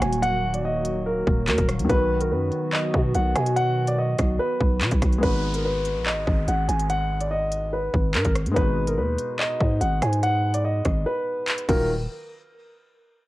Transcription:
0.00 1.23 D#1 loud
0.00 1.86 D#3 medium
0.00 1.83 F#3 medium
0.00 5.19 F#3 medium
0.00 1.84 A#3 medium
0.00 1.86 A#3 medium
0.00 1.85 D#4 medium
0.00 1.86 F#4 medium
0.00 1.87 F#4 medium
0.00 1.88 A#4 medium
0.00 0.19 G#5 medium
0.00 cross-stick loud
0.00 closed hi-hat loud
0.13 closed hi-hat medium
0.23 0.52 F#5 loud
0.23 closed hi-hat medium
0.54 0.63 D5 medium
0.54 closed hi-hat medium
0.65 1.04 D#5 medium
0.85 closed hi-hat medium
1.06 1.46 A#4 medium
1.27 1.49 D#1 loud
1.27 kick loud
1.48 1.58 D#2 loud
1.48 1.65 A#4 medium
1.48 clap loud
1.48 closed hi-hat medium
1.58 1.81 D#1 loud
1.58 kick loud
1.58 closed hi-hat medium
1.69 cross-stick loud
1.69 closed hi-hat medium
1.79 1.89 D#2 loud
1.79 closed hi-hat medium
1.85 5.17 D#3 medium
1.85 5.18 F#3 medium
1.89 2.33 B1 loud
1.89 5.20 D#3 medium
1.89 5.20 B3 medium
1.89 5.19 B3 medium
1.89 5.20 F#4 medium
1.89 2.19 B4 loud
1.89 kick loud
1.89 closed hi-hat medium
1.95 5.21 B4 medium
2.21 2.29 A#4 medium
2.21 closed hi-hat medium
2.31 2.51 F#2 loud
2.31 2.71 B4 medium
2.52 closed hi-hat medium
2.73 3.12 D#5 medium
2.73 clap loud
2.94 3.14 B2 loud
2.94 kick loud
3.14 3.35 B1 loud
3.14 3.32 F#5 medium
3.14 closed hi-hat medium
3.35 4.15 B2 loud
3.35 3.52 G#5 medium
3.35 cross-stick loud
3.35 closed hi-hat loud
3.46 closed hi-hat medium
3.56 3.86 F#5 loud
3.56 closed hi-hat medium
3.87 3.96 D5 medium
3.87 closed hi-hat medium
3.98 4.37 D#5 medium
4.18 4.39 B1 loud
4.18 kick loud
4.18 cross-stick loud
4.18 closed hi-hat medium
4.39 5.19 B4 loud
4.61 4.83 B1 loud
4.61 kick loud
4.81 4.91 B2 medium
4.81 clap loud
4.81 closed hi-hat medium
4.91 5.02 B1 loud
4.91 kick medium
4.91 closed hi-hat medium
5.02 5.22 B1 loud
5.02 kick loud
5.02 cross-stick loud
5.02 closed hi-hat loud
5.13 closed hi-hat medium
5.18 8.50 G#3 medium
5.18 8.51 B3 medium
5.23 5.97 G#1 loud
5.23 8.52 D#4 medium
5.23 8.54 F#4 medium
5.23 5.52 B4 loud
5.23 kick loud
5.23 closed hi-hat medium
5.23 downlifter medium
5.28 8.55 B4 medium
5.54 5.63 A#4 medium
5.54 closed hi-hat medium
5.65 6.04 B4 medium
5.85 closed hi-hat medium
5.96 6.13 A#1 loud
6.06 6.45 D#5 medium
6.06 clap loud
6.11 6.26 G#1 loud
6.27 6.47 G#1 loud
6.27 kick loud
6.48 6.68 G#1 loud
6.48 6.65 F#5 medium
6.48 closed hi-hat medium
6.68 7.90 G#1 loud
6.68 6.85 G#5 medium
6.68 closed hi-hat medium
6.79 closed hi-hat medium
6.90 7.19 F#5 loud
6.90 closed hi-hat medium
7.21 7.29 D5 medium
7.21 closed hi-hat medium
7.31 7.70 D#5 medium
7.52 closed hi-hat medium
7.73 8.12 B4 medium
7.94 8.16 G#1 loud
7.94 kick loud
8.14 8.25 G#2 loud
8.14 8.32 A#4 medium
8.14 clap loud
8.14 closed hi-hat medium
8.25 8.47 G#1 loud
8.25 kick medium
8.25 closed hi-hat medium
8.35 cross-stick loud
8.35 closed hi-hat loud
8.46 8.56 G#2 loud
8.46 closed hi-hat medium
8.52 11.62 G#3 medium
8.52 11.64 B3 medium
8.56 8.99 G#1 loud
8.56 11.65 D#4 medium
8.56 11.66 F#4 medium
8.56 8.85 B4 loud
8.56 kick loud
8.56 closed hi-hat medium
8.61 11.67 B4 medium
8.87 8.96 A#4 medium
8.87 closed hi-hat medium
8.98 9.18 D#2 loud
8.98 9.37 B4 medium
9.18 closed hi-hat medium
9.39 9.79 D#5 medium
9.39 clap loud
9.60 9.80 G#2 loud
9.60 kick loud
9.81 10.01 G#1 loud
9.81 9.98 F#5 medium
9.81 closed hi-hat medium
10.02 10.82 G#2 loud
10.02 10.19 G#5 medium
10.02 cross-stick loud
10.02 closed hi-hat medium
10.13 closed hi-hat medium
10.23 10.52 F#5 loud
10.23 closed hi-hat medium
10.54 10.63 D5 medium
10.54 closed hi-hat medium
10.65 11.04 D#5 medium
10.85 11.05 G#1 loud
10.85 kick loud
10.85 cross-stick medium
10.85 closed hi-hat medium
11.06 11.65 B4 medium
11.48 clap loud
11.48 closed hi-hat medium
11.58 closed hi-hat medium
11.69 12.08 D#1 loud
11.69 11.88 D#3 medium
11.69 11.88 F#3 medium
11.69 11.88 F4 medium
11.69 11.88 A#4 medium
11.69 11.88 A#4 loud
11.69 kick loud
11.69 closed hi-hat medium
11.69 crash medium

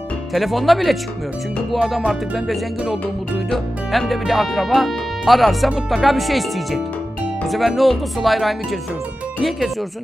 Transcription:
0.00 0.10 E4 medium
0.00 0.33 D5 medium
0.10 0.45 D2 loud
0.10 0.58 D3 medium
0.10 0.58 A3 medium
0.10 0.58 C4 medium
0.10 0.59 F4 medium
0.10 high bongo medium
0.10 claves medium
0.35 0.82 A4 medium
0.46 0.81 A1 medium
0.59 0.82 D3 soft
0.59 0.83 A3 soft
0.59 0.83 C4 soft
0.59 0.82 F4 medium
0.59 high bongo medium
0.83 1.18 A1 medium
0.83 1.06 A3 medium
0.83 1.07 C4 medium
0.83 1.07 F4 medium
0.83 1.31 F4 medium
0.83 claves medium
1.08 muted nylon-string guitar stroke medium
1.08 high bongo medium
1.20 1.31 D3 medium
1.31 1.55 C2 medium
1.31 1.56 A3 medium
1.31 1.56 C4 medium
1.31 1.55 F4 medium
1.31 1.80 D5 medium
1.56 2.03 D2 loud
1.56 2.04 D3 soft
1.56 2.05 A3 medium
1.56 2.05 C4 medium
1.56 2.05 F4 medium
1.56 high bongo medium
1.56 low bongo medium
1.56 claves medium
1.81 2.05 A4 medium
2.05 2.40 A#1 loud
2.05 2.53 F3 medium
2.05 2.53 A3 medium
2.05 2.29 D4 medium
2.05 2.54 D4 medium
2.05 2.54 F4 medium
2.05 high bongo medium
2.29 2.77 F4 medium
2.29 high bongo soft
2.42 2.77 F2 medium
2.54 2.77 F3 soft
2.54 2.78 A3 soft
2.54 2.78 D4 medium
2.54 2.77 F4 soft
2.54 high bongo medium
2.54 claves medium
2.78 3.13 F2 medium
2.78 3.02 A3 medium
2.78 3.02 D4 medium
2.78 3.02 F4 medium
2.78 3.26 D5 medium
2.78 high bongo soft
3.02 muted nylon-string guitar stroke medium
3.02 high bongo medium
3.15 3.27 A#2 medium
3.27 3.50 A1 medium
3.27 3.51 A3 medium
3.27 3.51 D4 medium
3.27 3.50 F4 medium
3.27 3.75 F4 medium
3.27 high bongo soft
3.27 claves medium
3.51 3.98 A#1 loud
3.51 3.99 F3 medium
3.51 4.00 A3 medium
3.51 4.00 D4 medium
3.51 4.00 F4 medium
3.51 high bongo medium
3.51 low bongo medium
3.77 4.22 A#3 medium
3.77 4.22 G4 loud
3.77 4.24 D5 medium
4.00 4.35 G1 loud
4.00 4.48 D3 medium
4.00 4.48 F3 medium
4.00 4.49 A#3 medium
4.00 4.49 D4 medium
4.00 4.49 G4 medium
4.00 high bongo medium
4.00 claves medium
4.25 4.70 D4 medium
4.25 4.73 G4 medium
4.25 4.70 A#4 loud
4.37 4.72 D2 loud
4.49 4.73 F3 soft
4.49 4.73 A#3 soft
4.49 4.73 D4 soft
4.49 4.72 G4 medium
4.49 high bongo medium
4.73 5.08 D2 medium
4.73 4.97 F3 medium
4.73 4.98 A#3 medium
4.73 5.67 D4 medium
4.73 4.97 D4 medium
4.73 5.21 F4 medium
4.73 4.97 G4 medium
4.73 5.67 A#4 loud
4.73 claves medium
4.98 muted nylon-string guitar stroke medium
4.98 high bongo medium
5.10 5.22 G2 medium
5.22 5.45 F1 medium
5.22 5.46 F3 medium
5.22 5.46 A#3 medium
5.22 5.46 D4 medium
5.22 5.46 G4 medium
5.22 5.70 D5 medium
5.46 5.93 G1 loud
5.46 5.95 F3 medium
5.46 5.95 A#3 medium
5.46 5.95 D4 medium
5.46 5.95 G4 medium
5.46 high bongo medium
5.46 low bongo medium
5.46 claves medium
5.71 7.38 D4 medium
5.71 7.38 A4 medium
5.71 5.95 A4 medium
5.95 6.30 A1 loud
5.95 6.43 D3 medium
5.95 6.44 G3 medium
5.95 6.19 D4 medium
5.95 6.44 D4 medium
5.95 6.44 E4 loud
5.95 high bongo medium
6.20 6.67 G4 medium
6.20 high bongo soft
6.32 6.67 E2 medium
6.44 6.68 D3 soft
6.44 6.68 G3 soft
6.44 6.68 D4 soft
6.44 6.68 E4 medium
6.44 high bongo medium
6.44 claves medium
6.68 7.03 E2 medium
6.68 6.92 G3 medium
6.68 6.92 D4 medium
6.68 6.92 E4 medium
6.68 7.16 D5 medium
6.68 high bongo soft
6.93 muted nylon-string guitar stroke medium
6.93 high bongo medium
7.05 7.16 A2 medium
7.17 7.39 G2 medium
7.17 7.41 G3 medium
7.17 7.41 D4 medium
7.17 7.41 E4 medium
7.17 7.65 G4 medium
7.17 high bongo soft
7.17 claves medium
7.41 7.63 E2 medium
7.41 7.89 D3 soft
7.41 7.90 G3 soft
7.41 7.90 D4 medium
7.41 7.90 E4 medium
7.41 high bongo medium
7.41 low bongo medium
7.66 7.88 D2 medium
7.66 7.90 D5 medium
7.66 high bongo medium
7.90 8.13 D2 medium
7.90 8.63 D3 medium
7.90 8.65 A3 medium
7.90 8.64 C4 medium
7.90 8.63 F4 medium
7.90 high bongo medium
7.90 claves medium
8.14 8.26 A1 medium
8.14 8.39 G4 medium
8.14 high bongo soft
8.26 9.08 D2 medium
8.39 8.63 A4 medium
8.39 high bongo soft
8.63 8.87 A3 medium
8.63 8.87 C4 medium
8.63 8.87 F4 medium
8.63 8.87 B4 loud
8.63 high bongo soft
8.63 claves medium
8.88 9.04 C5 medium
8.88 muted nylon-string guitar stroke medium
8.88 high bongo medium
9.05 9.20 A#4 medium
9.12 9.60 D2 medium
9.21 9.36 C5 medium
9.37 9.60 D3 medium
9.37 9.61 A3 medium
9.37 9.61 C4 medium
9.37 9.60 F4 medium
9.37 9.61 D5 loud
9.37 high bongo soft
9.37 low bongo medium
9.37 claves medium
9.60 9.74 C2 medium
9.60 9.74 A3 soft
9.60 9.74 C4 soft
9.60 9.74 F4 soft
9.60 9.74 C5 medium
9.60 high bongo soft

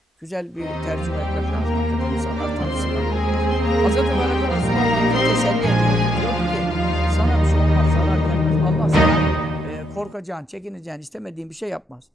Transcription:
0.58 4.59 D#2 soft
0.58 0.94 D#3 soft
0.58 1.56 C4 soft
0.58 0.94 D#4 soft
0.58 2.07 G4 soft
0.58 0.94 D#5 medium
0.96 1.09 F3 soft
0.96 1.01 F4 soft
0.96 1.09 F5 soft
1.09 1.47 G3 soft
1.09 1.46 G4 soft
1.09 1.47 G5 medium
1.47 1.60 G#3 soft
1.47 1.60 G#4 soft
1.47 1.61 G#5 soft
1.60 1.98 A#3 soft
1.60 2.62 A#3 soft
1.60 1.97 A#4 soft
1.60 1.98 A#5 medium
1.98 2.11 C4 medium
1.98 2.03 C5 soft
1.98 2.11 C6 medium
2.11 2.19 A#3 medium
2.11 2.61 G4 soft
2.11 2.36 A#4 soft
2.11 2.36 A#5 medium
2.36 2.61 D4 soft
2.36 2.61 D5 soft
2.36 2.45 D6 medium
2.60 3.33 D#3 medium
2.60 3.12 G#3 medium
2.60 2.98 C4 medium
2.60 3.11 F4 soft
2.60 2.99 C5 soft
2.60 2.99 C6 medium
2.99 3.12 A#3 medium
2.99 3.12 A#4 medium
2.99 3.13 A#5 medium
3.11 3.49 G#3 medium
3.11 4.11 C4 medium
3.11 4.13 G#4 medium
3.11 3.49 G#4 medium
3.11 3.50 G#5 medium
3.49 3.55 C4 medium
3.49 3.62 C5 medium
3.49 3.55 C6 medium
3.62 3.87 A#3 medium
3.62 3.87 A#4 medium
3.62 3.87 A#5 medium
3.87 4.13 G#3 medium
3.87 4.12 G#4 medium
3.87 4.12 G#5 medium
4.12 4.50 G3 medium
4.12 4.62 C4 medium
4.12 4.62 D#4 medium
4.12 4.49 G4 medium
4.12 4.50 G5 medium
4.49 4.55 F3 medium
4.49 4.54 F4 medium
4.49 4.63 F5 medium
4.62 5.59 A#1 medium
4.62 5.34 A#2 medium
4.62 5.60 G3 medium
4.62 5.12 A#3 medium
4.62 5.60 D#4 medium
4.62 5.12 A#4 medium
4.62 5.12 A#5 loud
5.12 5.38 C4 medium
5.12 5.38 C5 medium
5.12 5.38 C6 medium
5.38 5.63 A#3 medium
5.38 5.63 A#4 medium
5.38 5.46 A#5 medium
5.63 6.14 A#1 medium
5.63 6.38 A#2 medium
5.63 6.14 F3 medium
5.63 6.14 G#3 medium
5.63 6.15 D4 medium
5.63 6.14 G#4 medium
5.63 6.14 G#5 medium
6.15 6.69 D2 medium
6.15 6.68 F3 medium
6.15 6.68 D4 medium
6.15 6.68 F4 medium
6.15 6.68 F5 medium
6.69 8.73 D#2 medium
6.69 6.76 D#3 soft
6.69 7.24 F3 medium
6.69 7.24 G3 medium
6.69 7.24 D#4 medium
6.69 7.24 F4 medium
6.69 7.24 F5 medium
6.77 6.84 D#3 soft
6.85 6.92 D#3 soft
6.93 7.00 D#3 soft
7.01 7.08 D#3 soft
7.09 7.16 D#3 soft
7.17 7.25 D#3 soft
7.25 8.67 D#3 medium
7.25 7.33 D#3 soft
7.25 8.70 G3 medium
7.25 8.64 D#4 medium
7.25 8.70 D#4 medium
7.25 8.67 D#5 medium
7.34 7.41 D#3 soft
7.42 7.49 D#3 soft
7.51 7.58 D#3 soft
7.59 7.66 D#3 medium
7.67 7.74 D#3 medium
7.75 7.82 D#3 medium
7.84 7.91 D#3 medium
7.92 7.99 D#3 medium
8.01 8.08 D#3 medium
8.09 8.17 D#3 medium
8.18 8.25 D#3 medium
8.26 8.33 D#3 medium
8.34 8.41 D#3 medium
8.42 8.49 D#3 medium
8.50 8.57 D#3 medium
8.58 8.65 D#3 medium
8.67 8.73 D#3 medium
8.75 8.82 D#3 medium
8.83 8.91 D#3 medium
8.94 9.24 D#2 loud
8.94 9.19 D#3 medium
8.94 9.24 D#3 medium
8.94 9.24 G3 medium
8.94 9.24 D#4 medium
8.94 9.25 D#5 medium

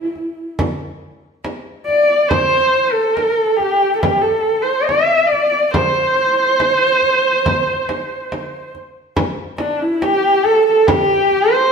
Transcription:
0.00 0.54 E4 medium
0.15 frame drum soft
0.59 frame drum medium
1.45 frame drum medium
1.85 2.30 D5 loud
1.85 frame drum soft
2.29 2.93 C5 loud
2.29 frame drum medium
2.92 3.58 A4 medium
3.17 frame drum soft
3.57 3.95 G4 loud
3.57 frame drum soft
3.95 4.02 A4 medium
4.00 4.23 G4 loud
4.00 frame drum medium
4.22 4.63 A4 medium
4.62 4.86 C5 medium
4.85 5.28 E5 medium
4.89 frame drum medium
5.27 5.72 D5 medium
5.32 frame drum soft
5.71 8.72 C5 loud
5.71 frame drum medium
6.16 frame drum soft
6.60 frame drum medium
7.03 frame drum soft
7.46 frame drum medium
7.89 frame drum medium
8.32 frame drum medium
8.75 frame drum soft
9.17 frame drum medium
9.58 9.82 D4 medium
9.58 frame drum medium
9.81 10.03 E4 medium
10.02 10.47 G4 loud
10.02 frame drum medium
10.45 10.65 A4 loud
10.45 frame drum soft
10.66 10.88 A4 loud
10.87 11.53 G4 loud
10.87 frame drum medium
11.32 frame drum soft
11.52 11.71 C5 loud

